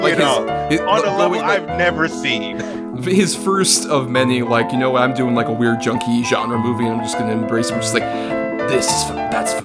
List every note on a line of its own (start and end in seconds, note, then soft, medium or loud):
0.00 0.18 C#5 medium
0.00 0.17 E5 loud
0.10 0.24 A3 medium
0.10 0.25 E4 medium
0.10 0.25 G4 medium
0.19 0.34 A#4 medium
0.19 0.34 D5 medium
0.28 0.43 A3 medium
0.28 0.43 E4 medium
0.28 0.44 G4 medium
0.34 0.49 A4 medium
0.34 0.49 C#5 medium
0.47 0.68 D2 medium
0.47 0.76 D5 medium
0.47 0.66 F5 loud
0.69 0.83 A3 medium
0.69 0.84 D4 soft
0.69 0.84 A4 soft
0.78 1.07 B4 medium
0.78 1.07 D5 medium
0.89 1.03 A3 soft
0.89 1.03 D4 medium
0.89 1.04 A4 medium
1.07 1.23 A3 soft
1.07 1.24 D4 soft
1.07 1.24 A4 medium
1.07 1.36 D5 medium
1.07 1.26 G5 loud
1.28 1.43 A3 soft
1.28 1.43 D4 soft
1.28 1.44 A4 medium
1.37 1.67 D5 medium
1.37 1.66 F5 medium
1.48 1.63 A3 soft
1.48 1.64 D4 soft
1.48 1.64 A4 soft
1.68 1.89 E2 medium
1.68 2.27 B4 medium
1.68 2.30 F5 medium
1.89 2.04 G#3 soft
1.89 2.04 B3 soft
1.89 2.05 E4 soft
2.11 2.25 G#3 soft
2.11 2.26 B3 soft
2.11 2.26 E4 soft
2.30 2.46 G#3 soft
2.30 2.46 B3 soft
2.30 2.46 E4 soft
2.30 3.81 B4 soft
2.30 3.80 E5 medium
2.52 2.66 G#3 soft
2.52 2.66 B3 soft
2.52 2.67 E4 soft
2.73 2.87 G#3 soft
2.73 2.87 B3 soft
2.73 2.88 E4 soft
2.93 3.13 B2 soft
3.13 3.28 G#3 soft
3.13 3.28 B3 soft
3.13 3.28 E4 soft
3.34 3.48 G#3 soft
3.34 3.49 B3 soft
3.34 3.49 E4 soft
3.54 3.69 G#3 soft
3.54 3.69 B3 soft
3.54 3.69 E4 soft
3.75 3.90 G#3 soft
3.75 3.90 B3 soft
3.75 3.90 E4 soft
3.96 4.10 G#3 soft
3.96 4.11 B3 soft
3.96 4.11 E4 soft
4.15 4.35 A2 medium
4.15 4.44 A5 medium
4.15 4.33 C6 medium
4.36 4.50 A3 soft
4.36 4.50 C4 soft
4.36 4.51 F4 soft
4.45 4.60 G5 medium
4.45 4.61 B5 medium
4.55 4.70 A3 soft
4.55 4.70 C4 soft
4.55 4.70 F4 soft
4.60 4.75 F5 medium
4.60 4.75 A5 medium
4.74 4.89 A3 soft
4.74 4.90 C4 soft
4.74 4.90 F4 soft
4.74 5.04 E5 medium
4.74 5.02 G5 medium
4.96 5.10 A3 soft
4.96 5.10 C4 soft
4.96 5.11 F4 soft
5.05 5.20 D5 medium
5.05 5.20 F5 medium
5.16 5.30 A3 soft
5.16 5.31 C4 soft
5.16 5.31 F4 soft
5.21 5.35 C5 medium
5.21 5.36 E5 medium
5.35 5.55 D3 medium
5.35 5.64 D5 medium
5.35 5.53 F5 medium
5.56 5.70 B3 soft
5.56 5.70 F4 soft
5.65 5.94 E5 medium
5.65 5.92 G5 medium
5.76 5.90 B3 soft
5.76 5.90 F4 soft
5.95 6.09 B3 soft
5.95 6.10 F4 soft
5.95 6.23 F5 medium
5.95 6.21 A5 medium
6.15 6.29 B3 soft
6.15 6.29 F4 soft
6.23 6.38 G5 medium
6.23 6.38 B5 medium
6.34 6.48 B3 soft
6.34 6.48 F4 soft
6.39 6.53 A5 medium
6.39 6.53 C6 medium
6.53 6.73 G#2 medium
6.53 6.81 G#5 medium
6.53 6.82 B5 medium
6.73 6.87 B3 soft
6.73 6.88 E4 soft
6.82 6.97 F5 medium
6.82 6.97 A5 medium
6.93 7.07 B3 soft
6.93 7.07 E4 soft
6.98 7.12 E5 medium
6.98 7.12 G#5 medium
7.13 7.28 B3 soft
7.13 7.28 E4 medium
7.13 7.41 B4 medium
7.13 7.30 F5 medium
7.33 7.47 B3 soft
7.33 7.47 E4 soft
7.43 7.57 C5 medium
7.43 7.57 E5 medium
7.53 7.67 B3 medium
7.53 7.67 E4 medium
7.57 7.72 B4 medium
7.57 7.72 D5 medium
7.72 7.91 A2 medium
7.72 7.99 C5 medium
7.72 8.01 E5 medium
7.91 8.05 A3 soft
7.91 8.06 C4 soft
7.91 8.06 E4 soft
8.00 8.28 D5 medium
8.00 8.27 F5 loud
8.12 8.25 A3 medium
8.12 8.26 C4 medium
8.12 8.26 E4 medium
8.30 8.44 A3 medium
8.30 8.45 C4 medium
8.30 8.45 E4 medium
8.30 8.58 C5 medium
8.30 8.59 E5 loud
8.51 8.65 A3 medium
8.51 8.65 C4 medium
8.51 8.65 E4 medium
8.59 8.73 B4 medium
8.59 8.74 D5 loud
8.70 8.84 A3 medium
8.70 8.84 C4 medium
8.70 8.84 E4 medium
8.70 8.88 E5 loud
8.75 8.88 C5 medium
8.88 9.08 D2 medium
8.88 9.16 F5 medium
8.88 9.18 A5 loud
9.08 9.22 A3 medium
9.08 9.22 D4 medium
9.08 9.22 F4 medium
9.17 9.32 E5 medium
9.17 9.32 G5 medium
9.28 9.42 A3 medium
9.28 9.42 D4 medium
9.28 9.42 F4 medium
9.28 9.47 F5 loud
9.33 9.47 D5 medium
9.46 9.60 A3 medium
9.46 9.60 D4 medium
9.46 9.60 F4 medium
9.46 9.60 C5 medium
9.46 9.60 E5 loud